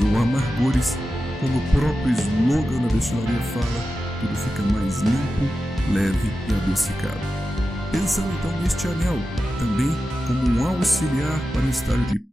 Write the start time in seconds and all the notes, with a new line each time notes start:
Already playing: G2 D3 G3 B3 D4 G4 B4 D5 B5
0.01 G1 G2 D3 G3, kick, crash
0.05 G5
0.37 G1 G2 D3 G3 B3 D4 B4
0.58 B5
0.74 F1 F2 C3 F3 A3 C4 F4 A4 F5 A5, kick, crash
1.11 F1
1.46 F1 F2 C3 F3, crash
1.65 snare
1.81 C2 C3 F3
2.18 F1, snare, crash
2.53 F1
2.90 D2 F2 C3 F3, kick, crash
3.25 C2 F2 C3 F3 A3 C4 F4 A4 G5
3.60 F1 F2 C3 F3 A3 C4 E4 A4 C5 A5, kick, crash
3.66 F5
3.97 F1 F3 C4 E4 A4
4.01 C3
4.33 F1 F2 C3 F3 A3 C4 E4 A4, open hi-hat
4.61 E5
4.69 F1 F3 C4 E4 A4, kick
4.73 C3
5.04 F1 F2 C3 F3 A3 C4 E4 A4 A5, snare, open hi-hat
5.40 F1 F2 F3 A3 C4 E4 A4
5.45 C3
5.77 F1 F2 C3 F3 A3 C4 E4 A4 A5, kick, open hi-hat
6.14 F1 C3 F3 C4 E4 A4, kick
6.49 G1 G2 D3 G3 B3 D4 F4 G4 C5 D5 F5 C6, kick, open hi-hat
6.85 G1 D3 G3 D4 F4 C5 G5
7.21 G1 G2 D3 G3 D4 F4 C5 F5, open hi-hat
7.25 G3
7.57 G1 D3 G3 D4 F4 C5, kick
7.93 G1 G2 D3 G3 D4 F4 C5 F5, snare, open hi-hat
8.29 G1 G2 D3 G3 B3 D4 F4 C5
8.65 G1 G2 D3 G3 B3 D4 F4 C5, kick, open hi-hat
9.01 G1 D3 G3 D4 F4 C5 G5, kick
9.37 C2 C3 E3 G3 C4 E4 B4 E5 B5, kick, open hi-hat
9.42 C4
9.74 C2 G3 C4 E4 B4
9.93 snare
10.09 C2 C3 G3 C4 E4 B4, open hi-hat
10.46 C2 G3 C4 E4 B4, kick
10.80 C2 C3 E3 G3 C4 E4 B4 G5, snare, open hi-hat
11.17 C2 C3 G3 C4 E4 B4
11.22 G3
11.53 C2 C3 G3 C4 E4 B4, kick, open hi-hat
11.90 C2 G3 C4 E4 B4, kick